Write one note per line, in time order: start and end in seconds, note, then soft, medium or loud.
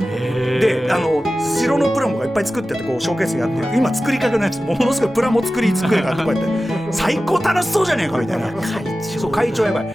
0.00 1.80 G#2 soft
0.00 0.90 B4 medium
0.23 1.15 D3 soft
0.44 0.84 D4 soft
0.64 1.04 E4 soft
0.85 1.75 D4 soft
0.95 1.24 A4 medium
1.06 1.85 E4 soft
1.25 1.64 E3 soft
1.25 1.54 G#4 medium
1.45 1.85 D3 soft
1.56 1.84 B4 medium
1.66 1.85 E3 soft
1.84 3.58 A2 medium
1.84 2.70 C#5 medium
2.05 2.94 A3 soft
2.24 2.63 C#4 soft
2.44 2.82 E4 soft
2.64 3.52 C#4 soft
2.74 3.59 E5 medium
2.83 3.62 E4 soft
3.03 3.42 E3 soft
3.24 3.63 A3 soft
3.43 3.62 E3 soft
3.62 5.39 C#3 medium
3.62 4.20 F#5 medium
3.82 4.72 A3 soft
4.02 4.40 C#4 soft
4.21 4.60 A4 soft
4.21 4.80 E5 medium
4.42 4.99 C#4 medium
4.61 5.43 A4 medium
4.81 5.21 A3 soft
4.81 5.11 C#5 medium
5.01 5.42 C#4 soft
5.22 5.43 A3 soft
5.42 6.02 D3 medium
5.42 6.32 F#4 medium
5.63 5.81 F#3 soft
5.82 6.01 F#3 soft
5.82 6.02 B3 medium
6.03 6.67 E3 soft
6.25 6.46 A3 soft
6.35 6.68 C#5 medium
6.47 6.67 A3 soft
6.47 6.68 C#4 soft
6.69 7.39 E3 medium
6.69 7.38 B4 medium
6.93 7.14 G#3 soft
7.15 7.38 G#3 soft
7.15 7.38 D4 soft
7.40 9.62 A2 medium
7.40 8.82 A4 medium
7.65 8.36 E3 soft
7.89 8.99 C#4 soft
8.13 8.59 A3 soft
8.37 8.85 E3 soft
8.61 9.11 A3 soft
8.86 9.39 E3 soft
8.86 9.63 A4 medium
9.12 9.66 A3 soft
9.40 9.66 E3 soft
9.65 9.93 A2 medium
9.65 9.93 D5 medium